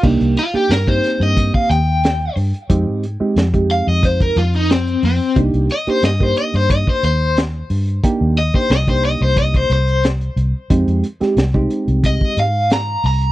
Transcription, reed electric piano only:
X:1
M:4/4
L:1/16
Q:1/4=90
K:Cm
V:1 name="Reed electric piano"
[B,DEG]2 z [B,DEG] z [B,CEG]4- [B,CEG] z6 | [A,CEG]2 z [A,CEG] z [A,CEG]4- [A,CEG] z6 | [B,DEG]2 z [B,DEG] z [B,DEG]4- [B,DEG] z6 | [B,DEG]2 z [B,DEG] z [B,DEG]4- [B,DEG] z6 |
[A,CEG]2 z [A,CEG] z [A,CEG]4- [A,CEG] z6 |]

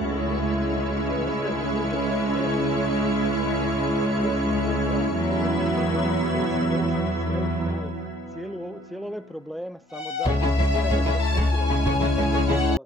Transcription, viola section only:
X:1
M:4/4
L:1/16
Q:1/4=94
K:C#m
V:1 name="Viola section"
[G,E]16- | [G,E]16 | [F,E]16 | z16 |
[G,C] [G,C] [G,C] [G,C] [G,C] [G,C] z [G,C] z [G,C] [G,C] [G,C] [G,C] [G,C] [G,C] z |]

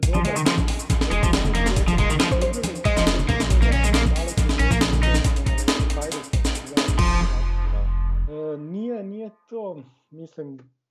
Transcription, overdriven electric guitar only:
X:1
M:4/4
L:1/16
Q:1/4=138
K:Fm
V:1 name="Overdriven electric guitar" clef=bass
z F, A, E, F, z4 z A, F, z2 B, z | z F, A, E, F, z4 z A, F, z2 B, z | z B, D A, B, z4 z D B, z2 E z | z16 |
F,2 z12 z2 | z16 |]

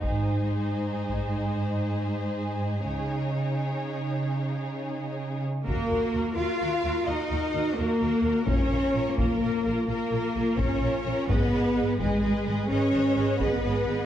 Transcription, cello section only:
X:1
M:12/8
L:1/8
Q:3/8=85
K:Db
V:1 name="Cello section"
A,,12 | D,8- D,3 z | [K:Ebm] B,3 F3 E3 B,3 | D3 B,3 B,3 D3 |
C3 A,3 D3 C3 |]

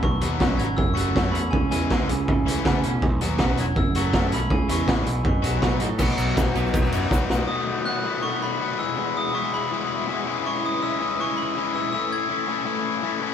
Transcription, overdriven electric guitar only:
X:1
M:4/4
L:1/8
Q:1/4=162
K:Bmix
V:1 name="Overdriven electric guitar"
z [F,B,DF] [F,B,DF] z2 [F,A,CF] [F,A,CF] z | z [E,G,CE] [E,G,CE] z2 [E,A,CE] [E,A,CE] z | z [F,B,DF] [F,B,DF] z2 [F,A,CF] [F,A,CF] z | z [E,G,CE] [E,G,CE] z2 [F,B,DF] [F,B,DF] z |
[B,,F,B,DF]4- [B,,F,B,DF] [B,,F,B,DF] [B,,F,B,DF]2 | [B,,D,A,B,F]2 [B,,D,A,B,F] [B,,D,A,B,F] [B,,D,A,B,F]2 [B,,D,A,B,F] [E,,B,,E,G,B,E] | [E,,B,,E,G,B,E]2 [E,,B,,E,G,B,E] [E,,B,,E,G,B,E] [E,,B,,E,G,B,E]2 [E,,B,,E,G,B,E] [E,G,CE] | [E,G,CE]2 [E,G,CE] [E,G,CE] [E,G,CE]2 [E,G,CE] [E,G,CE] |
[A,,E,A,CE]2 [A,,E,A,CE] [A,,E,A,CE] [A,,E,A,CE]2 [A,,E,A,CE] [A,,E,A,CE] |]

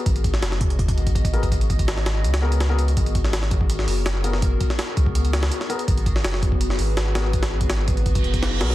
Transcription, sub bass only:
X:1
M:4/4
L:1/8
Q:1/4=165
K:G#m
V:1 name="Sub bass" clef=bass
G,,,2 F,,,3 G,,,3- | G,,,4 C,,4 | G,,,4- G,,, F,,,3- | F,,, z2 C,,3 z2 |
G,,,2 F,,,3 G,,,3- | G,,,4- G,,, F,,,2 B,,, |]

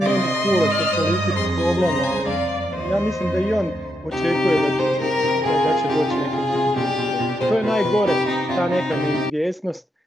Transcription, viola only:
X:1
M:3/4
L:1/8
Q:1/4=137
K:Cm
V:1 name="Viola"
e6 | A2 c2 d2 | c4- c z | E E E E E E |
F F F F F F | F F F F F F | E E E E E E |]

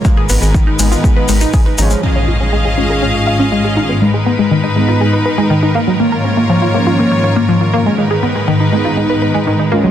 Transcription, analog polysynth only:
X:1
M:4/4
L:1/16
Q:1/4=121
K:G#dor
V:1 name="Analog polysynth"
z6 [D,G,B,]4- [D,G,B,] z3 [E,G,C]2- | [E,G,C]2 z4 [G,CE]8- [G,CE]2 | z6 [G,B,D]4- [G,B,D] [G,B,D] z4 | z6 [G,,E,A,C]8- [G,,E,A,C]2 |
z6 [G,B,D]4- [G,B,D] z3 [G,CE]2 |]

